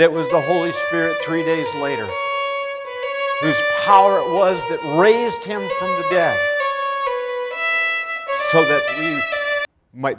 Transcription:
0.15 0.31 B4 medium
0.30 0.75 C#5 medium
0.76 1.22 D5 medium
1.21 1.67 B4 medium
1.65 2.11 A#4 medium
2.11 2.75 C#5 medium
2.87 3.04 B4 medium
3.03 3.44 C#5 medium
3.42 3.90 D5 medium
3.89 4.38 B4 medium
4.36 4.79 A#4 medium
4.80 5.45 A#4 medium
5.54 5.71 B4 medium
5.70 6.12 C#5 medium
6.11 6.61 D5 medium
6.11 6.16 E5 soft
6.60 7.08 C#5 medium
7.06 7.52 B4 medium
7.53 8.17 E5 medium
8.29 8.40 C#5 medium
8.41 8.89 D5 medium
8.88 9.34 E5 medium
9.32 9.65 D5 medium

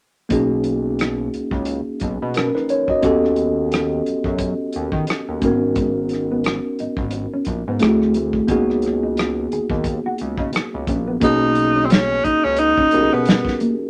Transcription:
0.29 1.29 B1 medium
0.29 2.98 A#3 medium
0.29 1.97 C#4 medium
0.29 1.98 D#4 medium
0.29 1.98 F#4 medium
0.29 1.98 G#4 medium
0.29 kick medium
0.29 closed hi-hat medium
0.64 closed hi-hat medium
0.99 cross-stick medium
0.99 closed hi-hat medium
1.34 1.42 C#2 soft
1.34 closed hi-hat soft
1.51 1.81 C#2 medium
1.51 kick medium
1.65 closed hi-hat medium
2.00 2.18 B1 medium
2.00 kick medium
2.00 closed hi-hat medium
2.22 2.51 B2 medium
2.34 2.54 C#4 soft
2.34 2.54 A#4 medium
2.34 cross-stick medium
2.34 closed hi-hat medium
2.55 2.69 D#4 soft
2.55 2.69 B4 medium
2.55 cross-stick soft
2.69 2.88 C#5 medium
2.69 closed hi-hat medium
2.88 3.03 F#4 soft
2.88 3.21 D#5 soft
2.88 kick medium
3.02 4.02 D#2 loud
3.02 5.37 B3 medium
3.02 5.38 C#4 medium
3.02 5.38 F#4 medium
3.02 5.39 G4 medium
3.02 5.39 A4 medium
3.02 kick medium
3.02 closed hi-hat medium
3.25 cross-stick soft
3.36 closed hi-hat medium
3.72 cross-stick loud
3.72 closed hi-hat medium
4.06 4.15 F#2 soft
4.06 closed hi-hat soft
4.24 4.54 F#2 medium
4.24 kick medium
4.39 kick medium
4.39 closed hi-hat medium
4.73 4.91 D#2 medium
4.73 closed hi-hat medium
4.92 5.06 D#3 medium
4.92 kick medium
5.07 cross-stick medium
5.07 closed hi-hat medium
5.28 5.41 D#2 medium
5.41 6.60 G#1 medium
5.41 5.49 A#3 soft
5.41 7.76 C#4 medium
5.41 7.77 D#4 medium
5.41 7.77 F#4 medium
5.41 7.78 A#4 medium
5.41 kick medium
5.41 closed hi-hat medium
5.47 7.79 B3 medium
5.76 5.90 G#3 medium
5.76 kick medium
5.76 closed hi-hat medium
6.09 muted clean electric guitar stroke soft
6.09 closed hi-hat medium
6.13 cross-stick soft
6.32 6.40 B3 medium
6.44 cross-stick loud
6.44 closed hi-hat medium
6.79 6.87 G#1 soft
6.79 6.92 D#4 medium
6.79 closed hi-hat soft
6.97 7.27 G#1 medium
6.97 kick medium
7.11 closed hi-hat medium
7.34 7.43 C#4 medium
7.45 7.64 A#1 medium
7.45 kick medium
7.45 closed hi-hat medium
7.49 muted clean electric guitar stroke soft
7.68 7.79 G#2 medium
7.68 7.77 B3 medium
7.79 8.40 D2 medium
7.79 8.48 A3 medium
7.79 8.49 C4 medium
7.79 8.49 E4 medium
7.79 7.88 F4 soft
7.79 8.49 G#4 medium
7.79 cross-stick medium
7.79 closed hi-hat medium
7.88 8.50 F#4 medium
8.02 cross-stick soft
8.14 8.29 A3 medium
8.14 closed hi-hat medium
8.33 kick medium
8.48 9.47 C#2 medium
8.48 11.17 A#3 medium
8.48 11.17 B3 medium
8.48 8.62 C#4 medium
8.48 11.18 D#4 medium
8.48 11.18 F#4 medium
8.48 kick medium
8.48 closed hi-hat medium
8.52 11.19 G#4 medium
8.70 cross-stick soft
8.82 muted clean electric guitar stroke soft
8.82 closed hi-hat medium
8.86 cross-stick soft
9.03 9.12 D#4 medium
9.17 cross-stick medium
9.17 closed hi-hat medium
9.52 9.60 D#2 soft
9.52 9.65 G#4 medium
9.52 closed hi-hat soft
9.70 9.99 D#2 medium
9.70 kick medium
9.84 kick medium
9.84 closed hi-hat medium
10.06 10.15 F#4 medium
10.18 10.37 C#2 medium
10.18 muted clean electric guitar stroke soft
10.18 closed hi-hat medium
10.37 10.51 C#3 medium
10.37 10.49 D#4 medium
10.37 kick medium
10.53 muted clean electric guitar stroke soft
10.53 cross-stick loud
10.53 closed hi-hat medium
10.74 10.86 C#2 medium
10.87 11.17 A#1 medium
10.87 11.01 C#4 medium
10.87 kick medium
10.87 closed hi-hat medium
11.08 11.17 B3 medium
11.20 12.20 B1 loud
11.20 12.88 A#3 medium
11.20 11.35 B3 medium
11.20 12.88 C#4 medium
11.20 12.89 D#4 medium
11.20 11.87 D#4 medium
11.20 12.89 F#4 medium
11.20 12.90 G#4 medium
11.20 kick loud
11.20 closed hi-hat medium
11.55 muted clean electric guitar stroke soft
11.55 closed hi-hat medium
11.76 11.85 C#4 medium
11.86 11.92 C4 medium
11.90 12.26 C#4 medium
11.90 snare loud
11.90 closed hi-hat medium
12.24 12.33 C#2 soft
12.24 12.46 D#4 medium
12.24 12.37 D#4 medium
12.24 kick medium
12.24 closed hi-hat medium
12.44 12.73 C#2 medium
12.44 12.61 C#4 medium
12.56 13.15 D#4 medium
12.56 closed hi-hat medium
12.77 12.87 C#4 medium
12.77 kick medium
12.91 13.09 B1 medium
12.91 13.90 C#4 soft
12.91 13.90 D#4 soft
12.91 13.90 F#4 soft
12.91 13.00 G4 soft
12.91 13.90 A#4 soft
12.91 muted clean electric guitar stroke soft
12.91 closed hi-hat medium
13.01 13.90 G#4 soft
13.12 13.41 B2 medium
13.12 13.21 B3 medium
13.12 13.61 B3 medium
13.26 snare loud
13.26 closed hi-hat medium
13.45 kick medium
13.45 snare soft
13.60 13.73 A#3 medium
13.60 closed hi-hat medium

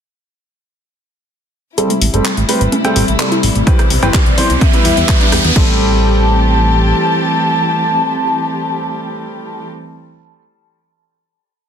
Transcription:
1.78 4.59 C3 medium
1.78 5.52 G3 medium
1.78 1.89 G3 medium
1.78 3.65 A3 medium
1.78 1.89 C4 medium
1.78 4.59 E4 medium
1.78 1.89 A4 loud
1.78 1.87 A4 loud
1.78 2.27 E5 loud
1.78 closed hi-hat medium
1.78 riser medium
1.90 1.99 A3 medium
1.90 closed hi-hat soft
2.01 2.09 A1 loud
2.01 2.11 A3 medium
2.01 open hi-hat loud
2.14 2.21 G1 medium
2.14 2.24 G3 medium
2.14 2.23 A3 medium
2.14 2.24 C4 medium
2.14 2.24 A4 medium
2.14 closed hi-hat soft
2.25 2.35 A4 medium
2.25 2.74 G5 loud
2.25 clap loud
2.25 closed hi-hat medium
2.37 2.44 A1 medium
2.37 2.46 A3 medium
2.37 closed hi-hat soft
2.49 2.59 G3 medium
2.49 2.58 A3 medium
2.49 2.59 C4 medium
2.49 2.59 B4 loud
2.49 open hi-hat loud
2.61 2.68 A1 medium
2.61 closed hi-hat soft
2.72 2.82 A3 medium
2.72 3.21 E5 loud
2.72 closed hi-hat medium
2.72 high conga medium
2.85 3.01 G3 medium
2.85 2.94 A3 medium
2.85 3.01 C4 medium
2.85 3.01 A4 loud
2.85 closed hi-hat soft
2.85 cowbell medium
2.96 3.04 A1 medium
2.96 3.06 G4 medium
2.96 open hi-hat loud
3.08 3.15 A1 medium
3.08 3.17 A3 medium
3.08 closed hi-hat soft
3.20 3.36 G3 medium
3.20 3.29 A3 medium
3.20 3.36 C4 medium
3.20 3.36 A4 medium
3.20 3.66 D5 loud
3.20 clap loud
3.20 closed hi-hat medium
3.32 3.41 E4 loud
3.32 closed hi-hat soft
3.43 3.51 A1 medium
3.43 3.53 A3 medium
3.43 open hi-hat loud
3.55 3.63 A1 medium
3.55 3.65 A3 medium
3.55 closed hi-hat soft
3.67 5.54 B2 medium
3.67 3.78 E3 loud
3.67 3.78 C4 medium
3.67 3.76 G4 loud
3.67 3.78 B4 loud
3.67 4.16 C5 loud
3.67 kick loud
3.67 closed hi-hat medium
3.79 3.88 C4 medium
3.79 cross-stick medium
3.79 closed hi-hat soft
3.90 3.98 C2 loud
3.90 4.00 C4 medium
3.90 open hi-hat loud
4.03 4.10 G1 medium
4.03 4.13 E3 medium
4.03 4.12 C4 medium
4.03 4.13 C4 medium
4.03 4.13 B4 loud
4.03 closed hi-hat soft
4.03 cowbell medium
4.14 4.24 G4 loud
4.14 4.63 D5 medium
4.14 kick loud
4.14 clap loud
4.14 closed hi-hat medium
4.26 4.33 C2 medium
4.26 4.35 C4 medium
4.26 closed hi-hat soft
4.38 4.48 E3 medium
4.38 4.48 C4 medium
4.38 4.47 C4 medium
4.38 4.48 C5 loud
4.38 open hi-hat loud
4.50 4.57 C2 medium
4.50 closed hi-hat soft
4.61 5.55 E3 medium
4.61 4.71 B3 medium
4.61 5.55 G4 medium
4.61 5.32 E5 medium
4.61 kick loud
4.61 closed hi-hat medium
4.61 high conga loud
4.73 4.90 G3 medium
4.73 4.83 B3 medium
4.73 4.90 E4 medium
4.73 4.90 B4 loud
4.73 closed hi-hat soft
4.85 4.93 E2 medium
4.85 4.95 E4 medium
4.85 open hi-hat loud
4.97 5.04 E2 medium
4.97 5.06 B3 medium
4.97 closed hi-hat soft
5.09 5.25 G3 medium
5.09 5.18 B3 medium
5.09 5.25 E4 medium
5.09 5.25 B4 medium
5.09 kick loud
5.09 clap loud
5.09 closed hi-hat medium
5.21 5.30 D4 loud
5.21 closed hi-hat soft
5.32 5.40 E2 medium
5.32 5.42 B3 medium
5.32 cross-stick medium
5.32 open hi-hat loud
5.44 5.52 E2 medium
5.44 5.53 B3 medium
5.44 closed hi-hat soft
5.56 6.94 A1 medium
5.56 9.69 E3 medium
5.56 9.69 G3 medium
5.56 9.69 A3 medium
5.56 9.69 C4 loud
5.56 9.69 C4 medium
5.56 9.70 C4 medium
5.56 9.69 G4 medium
5.56 9.69 A4 loud
5.56 9.69 A5 loud
5.56 kick loud
5.56 crash medium

